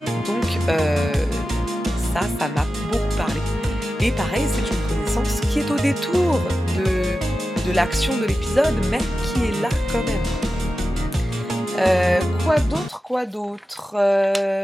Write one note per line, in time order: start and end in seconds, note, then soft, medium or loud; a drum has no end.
0.00 2.53 C#3 medium
0.00 2.54 G#3 medium
0.00 8.24 A#3 medium
0.00 2.54 F4 medium
0.06 0.21 A#2 medium
0.06 0.87 F4 loud
0.06 0.27 G#4 loud
0.06 0.16 A#4 medium
0.06 closed hi-hat medium
0.25 closed hi-hat medium
0.42 0.71 F2 loud
0.42 0.51 A#3 loud
0.42 snare loud
0.42 closed hi-hat loud
0.61 closed hi-hat medium
0.78 1.07 F2 medium
0.78 0.87 C#4 medium
0.78 0.90 F4 loud
0.78 closed hi-hat medium
0.96 1.05 A#3 loud
0.96 closed hi-hat medium
1.14 1.42 A#1 medium
1.14 1.26 C#4 medium
1.14 2.17 F4 medium
1.14 kick loud
1.14 closed hi-hat medium
1.32 1.41 A#3 medium
1.32 closed hi-hat medium
1.49 1.64 A#1 medium
1.49 1.69 A#3 medium
1.49 1.59 A#4 medium
1.49 closed hi-hat medium
1.67 closed hi-hat medium
1.85 2.14 A#1 medium
1.85 1.94 A#3 loud
1.85 snare loud
1.85 closed hi-hat loud
2.03 closed hi-hat medium
2.21 2.35 A#1 medium
2.21 2.30 C#4 medium
2.21 2.41 F4 medium
2.21 closed hi-hat medium
2.39 2.48 A#3 loud
2.39 closed hi-hat medium
2.57 2.85 G#1 loud
2.57 8.24 D#3 medium
2.57 2.77 G#3 medium
2.57 8.24 G#3 medium
2.57 3.30 G#4 loud
2.57 8.24 G#4 medium
2.57 kick loud
2.57 closed hi-hat medium
2.74 2.84 G#3 medium
2.74 closed hi-hat medium
2.92 3.21 G#1 loud
2.92 3.02 G#4 medium
2.92 3.12 D#5 loud
2.92 closed hi-hat medium
3.11 closed hi-hat medium
3.28 3.57 G#1 medium
3.28 3.37 G#3 loud
3.28 4.01 A#4 loud
3.28 snare loud
3.28 closed hi-hat medium
3.46 closed hi-hat medium
3.63 3.78 G#1 medium
3.63 3.73 C4 medium
3.63 3.76 A#4 loud
3.63 kick medium
3.63 closed hi-hat medium
3.82 3.91 G#3 loud
3.82 closed hi-hat medium
4.00 4.28 G#1 medium
4.00 4.12 G#4 medium
4.00 4.37 C5 loud
4.00 kick loud
4.00 closed hi-hat medium
4.17 4.26 G#3 medium
4.17 closed hi-hat medium
4.35 4.64 G#1 medium
4.35 4.55 D#4 medium
4.35 4.44 G#4 medium
4.35 4.91 A#4 loud
4.35 closed hi-hat medium
4.52 snare soft
4.52 closed hi-hat medium
4.71 5.00 G#1 loud
4.71 4.80 G#3 loud
4.71 snare loud
4.71 closed hi-hat loud
4.89 5.44 G#4 loud
4.89 closed hi-hat medium
5.07 5.35 G#1 loud
5.07 5.16 C4 medium
5.07 5.27 A#4 medium
5.07 closed hi-hat medium
5.25 5.34 G#3 loud
5.25 closed hi-hat medium
5.42 5.71 G#2 medium
5.42 5.62 G#3 medium
5.42 6.16 A#4 loud
5.42 kick loud
5.42 closed hi-hat loud
5.60 5.69 G#3 medium
5.60 closed hi-hat medium
5.78 5.93 G#2 medium
5.78 5.87 G#4 medium
5.78 5.98 D#5 loud
5.78 closed hi-hat medium
5.96 closed hi-hat medium
6.13 6.42 F2 loud
6.13 6.23 G#3 loud
6.13 6.59 C5 loud
6.13 snare loud
6.13 closed hi-hat loud
6.32 closed hi-hat medium
6.50 6.78 F2 loud
6.50 6.59 C4 medium
6.50 6.62 A#4 loud
6.50 closed hi-hat soft
6.68 6.77 G#3 loud
6.68 closed hi-hat medium
6.85 7.14 G#1 loud
6.85 6.97 G#4 medium
6.85 7.23 C#5 loud
6.85 kick loud
6.85 closed hi-hat medium
7.03 7.12 G#3 medium
7.03 closed hi-hat medium
7.21 7.35 G#1 medium
7.21 7.41 D#4 medium
7.21 7.30 G#4 medium
7.21 7.74 C5 loud
7.21 closed hi-hat medium
7.40 closed hi-hat medium
7.56 7.85 G#1 medium
7.56 7.66 G#3 loud
7.56 snare loud
7.56 closed hi-hat loud
7.74 8.30 A#4 loud
7.74 closed hi-hat medium
7.92 8.07 G#1 loud
7.92 8.02 C4 medium
7.92 8.12 A#4 medium
7.92 closed hi-hat medium
8.10 8.19 G#3 loud
8.10 closed hi-hat medium
8.28 8.57 D#1 loud
8.28 12.88 C#3 medium
8.28 8.48 F#3 medium
8.28 11.11 F#3 medium
8.28 12.88 A#3 medium
8.28 11.11 D#4 medium
8.28 8.99 G#4 loud
8.28 kick loud
8.28 closed hi-hat loud
8.46 8.55 D#3 medium
8.46 closed hi-hat medium
8.64 8.92 D#1 loud
8.64 8.73 D#4 medium
8.64 8.84 A#4 loud
8.64 closed hi-hat medium
8.83 closed hi-hat medium
9.00 9.28 D#1 medium
9.00 9.09 D#3 loud
9.00 9.67 A#4 loud
9.00 snare loud
9.00 closed hi-hat loud
9.18 closed hi-hat medium
9.35 9.50 D#1 medium
9.35 9.44 F#3 medium
9.35 9.47 F#4 loud
9.35 kick medium
9.35 closed hi-hat medium
9.53 9.62 D#3 loud
9.53 closed hi-hat medium
9.71 10.00 D#1 medium
9.71 9.83 D#4 medium
9.71 10.44 C5 loud
9.71 kick loud
9.71 closed hi-hat loud
9.88 9.98 D#3 medium
9.88 closed hi-hat medium
10.07 10.35 D#1 medium
10.07 10.27 C#4 medium
10.07 10.16 D#4 medium
10.07 closed hi-hat medium
10.24 snare soft
10.24 closed hi-hat medium
10.42 10.71 D#1 loud
10.42 10.52 D#3 loud
10.42 10.87 A#4 loud
10.42 snare loud
10.42 closed hi-hat loud
10.60 closed hi-hat medium
10.78 11.07 D#1 loud
10.78 10.87 F#3 medium
10.78 10.98 F#4 medium
10.78 closed hi-hat medium
10.96 11.05 D#3 loud
10.96 closed hi-hat medium
11.14 11.42 A#2 medium
11.14 11.34 F3 medium
11.14 12.88 G#3 medium
11.14 12.88 F4 medium
11.14 12.88 G#4 loud
11.14 kick loud
11.14 closed hi-hat medium
11.32 11.41 A#3 medium
11.32 closed hi-hat medium
11.50 11.64 A#2 medium
11.50 11.69 G#4 loud
11.50 11.59 A#4 medium
11.50 closed hi-hat medium
11.67 closed hi-hat medium
11.85 12.14 F2 loud
11.85 11.94 A#3 loud
11.85 snare loud
11.85 closed hi-hat loud
12.03 closed hi-hat medium
12.21 12.50 F2 loud
12.21 12.30 C#4 medium
12.21 12.33 F4 loud
12.21 closed hi-hat medium
12.39 12.48 A#3 loud
12.39 closed hi-hat medium
12.56 12.71 A#1 medium
12.56 12.69 C#4 medium
12.56 kick loud
12.56 closed hi-hat medium
12.56 high tom medium
12.75 12.84 A#3 medium
12.75 snare soft
12.75 closed hi-hat medium
12.75 high tom medium